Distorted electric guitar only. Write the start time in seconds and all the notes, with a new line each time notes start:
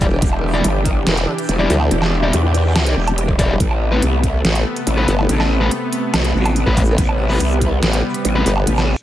0.54 G3 E4 D5
1.59 G3 E4 D5
2.23 G3 E4 D5
3.39 G3 E4 D5
3.92 A3 C4 B4
4.97 A3 C4 B4
5.61 A3 C4 B4
6.66 A3 C4 B4
7.30 A3 C4 B4
8.35 A3 C4 B4